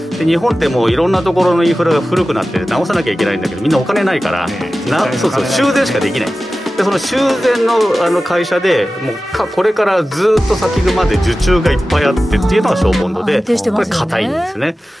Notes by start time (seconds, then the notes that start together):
Already playing: B2 F#3 B3 D4 A4 D5, riser
0.12 snare
0.50 B3 D4 A4, kick
0.63 snare
0.88 kick
1.14 kick, snare
1.40 snare
1.65 snare
1.91 B3 D4 E4, snare
2.16 E2 E3 G3 E4 F#4 F#5, kick, snare, closed hi-hat
2.42 snare, closed hi-hat
2.56 G3 E4 F#4, kick
2.68 snare, closed hi-hat
2.93 kick, snare, closed hi-hat
3.19 G3 E4 F#4, snare, closed hi-hat
3.45 kick, snare, closed hi-hat
3.58 closed hi-hat
3.70 snare, closed hi-hat
3.96 A2 A3 B3 C#4 A4 B4 C#5, snare, closed hi-hat
4.22 snare, closed hi-hat
4.47 snare, closed hi-hat
4.61 B3 C#4 A4, kick
4.73 snare, closed hi-hat
4.87 snare
4.99 snare, closed hi-hat
5.12 snare
5.24 kick, snare, closed hi-hat
5.38 snare
5.50 snare, closed hi-hat
5.63 snare, closed hi-hat
5.76 snare, closed hi-hat
5.89 snare
6.01 B3 C#4 A4, snare, open hi-hat
6.15 snare
6.27 A2 A3 D4 F#4 A4 D5, kick, snare, closed hi-hat
6.40 snare
6.52 snare, closed hi-hat
6.66 A3 D4 F#4 A4, kick, snare
6.78 snare, closed hi-hat
6.92 snare
7.04 kick, snare, closed hi-hat
7.17 snare
7.29 A3 D4 F#4 A4, snare, closed hi-hat
7.43 snare
7.55 kick, snare, closed hi-hat
7.69 snare, closed hi-hat
7.81 snare, closed hi-hat
7.94 snare
8.06 B2 F#3 D4 A4 B4, open hi-hat
8.71 D4 A4 B4
9.34 E4 F#4 A4
10.11 E4 F#4 A4
10.37 E1 E3 G3 B3 E4 F#4 G4, kick, closed hi-hat, crash, downlifter
10.63 B4, closed hi-hat
10.76 G1 B3 E4 F#4 A4, kick
10.88 A4, snare, clap, closed hi-hat
11.02 E1
11.14 E2 G4, kick, closed hi-hat
11.40 E1, closed hi-hat
11.65 E1 B3 E4 F#4 G4 B4, kick, closed hi-hat
11.79 closed hi-hat
11.91 E2, snare, clap, closed hi-hat
12.04 B3 E4 F#4 G4
12.16 A1 A3 B3 C#4 E4 A4, open hi-hat
12.30 G1
12.42 A1 A4, closed hi-hat
12.68 C#5, closed hi-hat
12.81 C#2 B3 C#4 E4 A4, kick
12.94 B4, snare, clap, closed hi-hat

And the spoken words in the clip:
で、日本ってもういろんなところのインフラが古くなってて、直さなきゃいけないんだけど、みんなお金ないから、ね、なそうそう、修繕しかできないんです。で、その修繕のあの会社で、もうかこれからずっと先まで受注がいっぱいあってっていうのが小ボンドで、これ、硬いんですね。